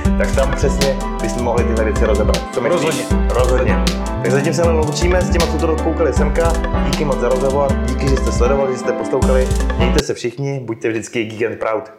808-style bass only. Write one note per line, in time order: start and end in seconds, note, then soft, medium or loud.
0.05 0.32 E1 loud
0.33 0.61 E1 loud
0.62 1.40 E1 loud
1.39 1.50 E2 loud
1.48 1.57 E1 loud
1.58 1.94 C2 loud
1.96 2.23 C2 loud
2.24 2.34 C2 loud
3.11 3.38 A1 loud
3.39 3.60 A1 loud
3.58 3.67 C2 loud
3.68 4.17 A1 loud
4.16 4.61 C3 loud
4.63 4.84 D2 loud
4.83 5.01 D3 loud
5.02 5.22 D2 loud
5.21 5.30 D3 loud
5.30 6.13 D2 loud
6.16 6.44 E1 loud
6.45 6.72 E1 loud
6.74 7.52 E1 loud
7.50 7.61 E2 loud
7.60 7.69 E1 loud
7.69 8.06 C2 loud
8.07 8.35 C2 loud
8.36 8.45 C2 loud
9.22 9.50 A1 loud
9.51 9.71 A1 loud
9.70 9.79 C2 loud
9.79 10.00 A1 loud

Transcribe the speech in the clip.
Tak tam přesně bychom mohli tyhle věci rozebrat. Co myslíš? Rozhodně. Rozhodně. Tak zatím se ale loučíme s těma, co to koukali semka. Díky moc za rozhovor, díky, že jste sledovali, že jste poslouchali. Mějte se všichni, buďte vždycky geek and proud.